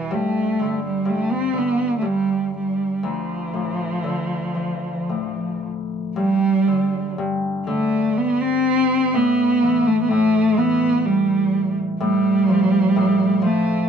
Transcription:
Already playing: E2 B2 E3 G3
0.11 G2 A3
0.60 D3
0.85 G3
1.05 G2
1.09 A3
1.32 C4
1.53 D3
1.58 B3
1.98 G2 A3
2.06 G3
2.58 G3
2.98 G3
3.03 D2 F3
3.54 A2
4.04 D3
4.55 F3
5.09 A2
6.16 G2 G3
6.67 D3
7.18 G2
7.67 D3 A3
8.18 B3
8.41 C4
9.14 A2 B3
9.63 E3
9.87 A3
10.01 B3
10.09 A2 A3
10.57 E3 B3
11.05 G3
12.00 A2 G3
12.49 F3
12.96 A2
13.42 F3 A3

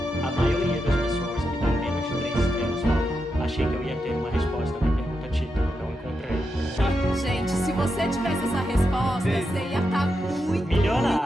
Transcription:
Already playing: D4 D5 D6
0.14 F1 F2 A#3 F4
0.38 F1 F2 A#3 F4, taiko
0.62 F1 F2 A#3 F4
0.87 F1 F2 A#3 F4 D5 D6, taiko
1.12 F3
1.37 F1 F2 A#3 D4 F4 A#4 A#5, taiko low
1.61 F1 F2 A#3 F4, taiko
1.86 F2 D5 D6
2.11 F1 F2 A#3 F4
2.35 F1 F2 A#3 F4, taiko
2.60 F1 F2 A#3 F4
2.84 D#2 A#3 F#4 A#4 A#5, taiko
3.10 D#3
3.33 D#2 A#3 D#4 F#4 D#5, taiko low
3.58 D#2 A#3 F#4, taiko
3.83 D#2 F#4 A#4 F#5
4.07 D#2 A#3 F#4
4.32 D#2 A#3 F#4 G#4 G#5, taiko
4.49 F#4 F#5
4.57 D#2 A#3 F#4
4.66 F4 F5
4.80 D#2 A#3 D#4 F#4 D#5, taiko, reverse cymbal
5.06 D#3
5.31 D#2 A#3 F#4, taiko low
5.55 D#2 A#3 F#4, taiko
5.80 D#2
6.04 D#2 A#3 F#4
6.29 D#2 A#3 F#4, taiko
6.53 D#2 A#3 F#4
6.77 F#1 F#2 A#3 C#4 C#5 C#6, taiko, sub drop
7.02 F#1 F#2 F#3 A#3, taiko mid
7.25 F#1 F#2 F#3 F#4 F#5, taiko mid
7.52 F#1 F#2 F#3 A#3, taiko rim
7.75 F#1 F#2 A#3 A#4 A#5
8.01 F#1 F#2 A#3
8.26 F#1 F#2 F#3
8.50 F#1 F#2 F#3 A#3
8.74 F#1 F#2 F#3 A#3 F#4 F#5, taiko
9.00 F#1 F#2 F#3 A#3, taiko mid
9.23 F#1 F#2 F3 F#3 F4 F5, taiko mid
9.40 D#3 D#4 D#5
9.49 F#1 F#2 F#3 A#3
9.56 F3 F4 F5
9.73 F#1 F#2 F#3 A#3 F#4 F#5
9.97 F#1 F#2 A#3
10.22 F#1 F#2 F#3
10.47 F#1 F#2 F#3 A#3
10.71 F#1 F#2 A#3 D#4 A#4 A#5, taiko
10.96 F#1 F#2 F#3 A#3, taiko mid

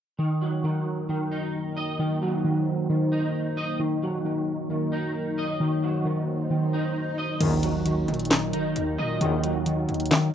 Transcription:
0.19 D#3 F#3 A#3 D#4 A#4
0.41 F#3
0.64 D#3
1.09 D#3
1.32 D#4
1.77 D#5
1.99 D#3 C5
2.22 F#3
2.44 D#3
2.89 D#3
3.12 D#4
3.57 D#5
3.79 D#3 F#3 A#4
4.02 F#3
4.25 D#3
4.70 D#3
4.92 D#4
5.38 D#5
5.60 D#3 C5, swell
5.83 F#3
6.05 D#3
6.50 D#3
6.73 D#4
7.18 D#5
7.40 A#1 D#2 F#2 D#3 F#3 A#3 D#4 A#4, closed hi-hat, crash, impact
7.63 F#3, closed hi-hat
7.86 D#3, closed hi-hat
8.08 A#2, closed hi-hat
8.14 closed hi-hat
8.19 closed hi-hat
8.25 closed hi-hat
8.31 D#3, snare, clap, closed hi-hat
8.53 D#3 D#4, closed hi-hat
8.76 D#2, closed hi-hat
8.98 A#2 D#5
9.21 A#1 D#2 F#2 D#3, closed hi-hat
9.44 F#3, closed hi-hat
9.66 D#3, closed hi-hat
9.89 D#2, closed hi-hat
9.94 closed hi-hat
10.00 closed hi-hat
10.06 closed hi-hat
10.11 D#3, snare, clap, closed hi-hat

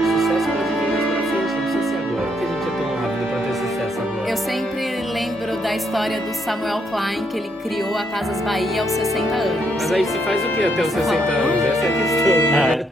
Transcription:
Already playing: A1 E4 C#5
0.02 A3 E4 G4
0.45 C#4 D4 E4 A4
0.88 A3 E4 F4
1.30 C#4 E4
1.73 A3 E4 A4
2.16 A#1 C4 G4 D5
2.61 G3 G4
3.04 A#3 D4 G4
3.49 G3 G4
3.96 G3 D4 G4 A#4
4.45 G3 G4 C5
4.97 A1 A3 E4 C#5
5.51 A3 E4
6.06 C#4 E4 E5
6.60 A3 E4 C#5
7.15 C#4 E4 D5
7.68 A3 E4 E5
8.20 D2 A3 F4 A4
8.68 A2 G4
9.15 A3 D4 F4
9.60 A3 A#3 A#4
10.06 A3 C4 D4 F4 C5
10.51 A2
10.94 D2 A#3 D4 A#4 D5
11.40 D3
11.81 A#3 D4 E4 G4 E5
12.26 A#3
12.68 A#3 D4 G4 A4 D5

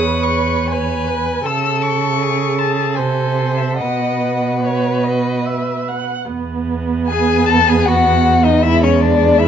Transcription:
Already playing: E2 B4 C#5 D#6
0.23 C#6
0.70 B4 C#5 G#5
1.08 B4
1.45 C#3 A4 E6
1.82 C#6
2.22 G#4
2.58 G#4 A5
2.95 C3 A4 C5 G#5
3.58 E5
3.77 B2 B4 D#5 F#5
4.63 C#5
5.04 D#5
5.46 E5
5.88 F#5
6.28 E2 B3
7.07 G#4 G#5
7.46 A4 A5
7.68 G#4 G#5
7.86 F#4 F#5
8.44 D#4 D#5
8.63 G#3 E4 E5
8.83 C#4 C#5
9.01 D4 D5
9.38 E4 E5

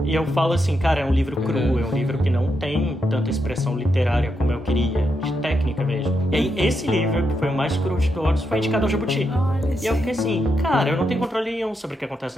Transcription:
0.00 D2
0.27 C#3
0.55 F#2
0.82 D2
1.10 D2
1.37 A2
1.65 D2
1.92 C#3
2.20 F#2
2.48 D2
2.75 D2
3.03 A2
3.30 D2
3.58 C#3
3.85 F#2
4.13 D2
4.40 D2
4.68 D2
4.95 D2
5.23 D3
5.50 D2
5.78 C#3
6.05 F#2
6.33 D2
6.60 D2
6.88 A2
7.15 D2
7.43 C#3
7.70 F#2
7.98 D2
8.25 D2
8.53 A2
8.80 D2
9.08 C#3
9.35 F#2
9.63 D2
9.91 D2
10.18 A2
10.46 D2
10.73 C#3
11.01 F#2

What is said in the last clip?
E eu falo assim, cara, é um livro cru, é um livro que não tem tanta expressão literária como eu queria, de técnica mesmo. E aí esse livro, que foi o mais cru de todos, foi indicado ao Jabuti. Olha, E eu fiquei assim, cara, eu não tenho controle nenhum sobre o que acontece